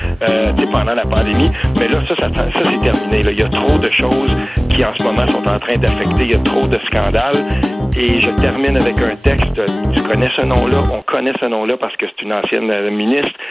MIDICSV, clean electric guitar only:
0, 0, Header, 1, 2, 480
1, 0, Start_track
1, 0, Key_signature, -4, "minor"
1, 0, Tempo, 587659
1, 1911, Time_signature, 4, 2, 24, 8
1, 9003, End_track
2, 0, Start_track
2, 0, Title_t, "Clean electric guitar"
2, 0, Program_c, 0, 27
2, 224, Note_on_c, 0, 56, 96
2, 232, Note_on_c, 0, 63, 109
2, 239, Note_on_c, 0, 67, 95
2, 400, Note_off_c, 0, 56, 0
2, 404, Note_off_c, 0, 63, 0
2, 407, Note_off_c, 0, 67, 0
2, 467, Note_on_c, 0, 56, 82
2, 469, Note_on_c, 0, 63, 87
2, 477, Note_on_c, 0, 67, 90
2, 641, Note_off_c, 0, 56, 0
2, 642, Note_off_c, 0, 63, 0
2, 646, Note_off_c, 0, 67, 0
2, 947, Note_on_c, 0, 56, 63
2, 955, Note_on_c, 0, 63, 69
2, 959, Note_on_c, 0, 67, 72
2, 1071, Note_off_c, 0, 56, 0
2, 1075, Note_off_c, 0, 63, 0
2, 1077, Note_off_c, 0, 67, 0
2, 1090, Note_on_c, 0, 63, 69
2, 1090, Note_on_c, 0, 67, 86
2, 1098, Note_on_c, 0, 56, 64
2, 1215, Note_off_c, 0, 63, 0
2, 1215, Note_off_c, 0, 67, 0
2, 1219, Note_off_c, 0, 56, 0
2, 1433, Note_on_c, 0, 56, 84
2, 1442, Note_on_c, 0, 63, 99
2, 1447, Note_on_c, 0, 67, 93
2, 1583, Note_off_c, 0, 56, 0
2, 1588, Note_off_c, 0, 63, 0
2, 1590, Note_off_c, 0, 67, 0
2, 2159, Note_on_c, 0, 56, 83
2, 2159, Note_on_c, 0, 63, 100
2, 2163, Note_on_c, 0, 67, 100
2, 2328, Note_off_c, 0, 56, 0
2, 2328, Note_off_c, 0, 63, 0
2, 2330, Note_off_c, 0, 67, 0
2, 2402, Note_on_c, 0, 56, 84
2, 2410, Note_on_c, 0, 63, 73
2, 2417, Note_on_c, 0, 67, 91
2, 2548, Note_off_c, 0, 56, 0
2, 2552, Note_off_c, 0, 63, 0
2, 2555, Note_off_c, 0, 67, 0
2, 2878, Note_on_c, 0, 56, 61
2, 2883, Note_on_c, 0, 63, 67
2, 2889, Note_on_c, 0, 67, 68
2, 2995, Note_off_c, 0, 67, 0
2, 2996, Note_off_c, 0, 56, 0
2, 2999, Note_off_c, 0, 63, 0
2, 3005, Note_on_c, 0, 67, 82
2, 3012, Note_on_c, 0, 63, 76
2, 3014, Note_on_c, 0, 56, 69
2, 3132, Note_off_c, 0, 67, 0
2, 3136, Note_off_c, 0, 63, 0
2, 3137, Note_off_c, 0, 56, 0
2, 3361, Note_on_c, 0, 56, 65
2, 3366, Note_on_c, 0, 63, 75
2, 3370, Note_on_c, 0, 67, 85
2, 3478, Note_off_c, 0, 56, 0
2, 3480, Note_off_c, 0, 63, 0
2, 3483, Note_off_c, 0, 67, 0
2, 3497, Note_on_c, 0, 67, 84
2, 3500, Note_on_c, 0, 63, 81
2, 3511, Note_on_c, 0, 56, 72
2, 3618, Note_off_c, 0, 67, 0
2, 3620, Note_off_c, 0, 63, 0
2, 3625, Note_off_c, 0, 56, 0
2, 4080, Note_on_c, 0, 56, 90
2, 4087, Note_on_c, 0, 63, 88
2, 4092, Note_on_c, 0, 67, 97
2, 4227, Note_off_c, 0, 56, 0
2, 4230, Note_off_c, 0, 63, 0
2, 4233, Note_off_c, 0, 67, 0
2, 4311, Note_on_c, 0, 56, 78
2, 4318, Note_on_c, 0, 63, 83
2, 4324, Note_on_c, 0, 67, 95
2, 4462, Note_off_c, 0, 56, 0
2, 4465, Note_off_c, 0, 63, 0
2, 4469, Note_off_c, 0, 67, 0
2, 4798, Note_on_c, 0, 56, 68
2, 4803, Note_on_c, 0, 63, 65
2, 4810, Note_on_c, 0, 67, 77
2, 4916, Note_off_c, 0, 56, 0
2, 4919, Note_off_c, 0, 63, 0
2, 4922, Note_off_c, 0, 67, 0
2, 4931, Note_on_c, 0, 67, 82
2, 4939, Note_on_c, 0, 56, 63
2, 4939, Note_on_c, 0, 63, 78
2, 5082, Note_off_c, 0, 67, 0
2, 5086, Note_off_c, 0, 56, 0
2, 5086, Note_off_c, 0, 63, 0
2, 5271, Note_on_c, 0, 56, 88
2, 5283, Note_on_c, 0, 63, 96
2, 5286, Note_on_c, 0, 67, 103
2, 5422, Note_off_c, 0, 56, 0
2, 5428, Note_off_c, 0, 63, 0
2, 5429, Note_off_c, 0, 67, 0
2, 5993, Note_on_c, 0, 56, 83
2, 5999, Note_on_c, 0, 63, 86
2, 6005, Note_on_c, 0, 67, 102
2, 6142, Note_off_c, 0, 56, 0
2, 6146, Note_off_c, 0, 63, 0
2, 6149, Note_off_c, 0, 67, 0
2, 6231, Note_on_c, 0, 56, 83
2, 6236, Note_on_c, 0, 63, 78
2, 6242, Note_on_c, 0, 67, 85
2, 6402, Note_off_c, 0, 56, 0
2, 6405, Note_off_c, 0, 63, 0
2, 6408, Note_off_c, 0, 67, 0
2, 6717, Note_on_c, 0, 56, 59
2, 6724, Note_on_c, 0, 63, 71
2, 6729, Note_on_c, 0, 67, 72
2, 6835, Note_off_c, 0, 56, 0
2, 6838, Note_off_c, 0, 63, 0
2, 6840, Note_off_c, 0, 67, 0
2, 6853, Note_on_c, 0, 67, 81
2, 6855, Note_on_c, 0, 63, 72
2, 6862, Note_on_c, 0, 56, 65
2, 6975, Note_off_c, 0, 67, 0
2, 6976, Note_off_c, 0, 63, 0
2, 6979, Note_off_c, 0, 56, 0
2, 7198, Note_on_c, 0, 56, 80
2, 7204, Note_on_c, 0, 63, 80
2, 7206, Note_on_c, 0, 67, 78
2, 7315, Note_off_c, 0, 56, 0
2, 7316, Note_off_c, 0, 67, 0
2, 7318, Note_off_c, 0, 63, 0
2, 7326, Note_on_c, 0, 67, 83
2, 7332, Note_on_c, 0, 63, 67
2, 7338, Note_on_c, 0, 56, 71
2, 7451, Note_off_c, 0, 67, 0
2, 7454, Note_off_c, 0, 63, 0
2, 7457, Note_off_c, 0, 56, 0
2, 7904, Note_on_c, 0, 56, 97
2, 7908, Note_on_c, 0, 63, 98
2, 7914, Note_on_c, 0, 67, 97
2, 8078, Note_off_c, 0, 56, 0
2, 8080, Note_off_c, 0, 63, 0
2, 8083, Note_off_c, 0, 67, 0
2, 8151, Note_on_c, 0, 56, 78
2, 8155, Note_on_c, 0, 63, 99
2, 8163, Note_on_c, 0, 67, 104
2, 8321, Note_off_c, 0, 56, 0
2, 8323, Note_off_c, 0, 63, 0
2, 8327, Note_off_c, 0, 67, 0
2, 8633, Note_on_c, 0, 56, 74
2, 8633, Note_on_c, 0, 63, 69
2, 8641, Note_on_c, 0, 67, 68
2, 8751, Note_off_c, 0, 56, 0
2, 8751, Note_off_c, 0, 63, 0
2, 8753, Note_off_c, 0, 67, 0
2, 8763, Note_on_c, 0, 63, 72
2, 8763, Note_on_c, 0, 67, 98
2, 8766, Note_on_c, 0, 56, 64
2, 8888, Note_off_c, 0, 67, 0
2, 8889, Note_off_c, 0, 63, 0
2, 8890, Note_off_c, 0, 56, 0
2, 9003, End_track
0, 0, End_of_file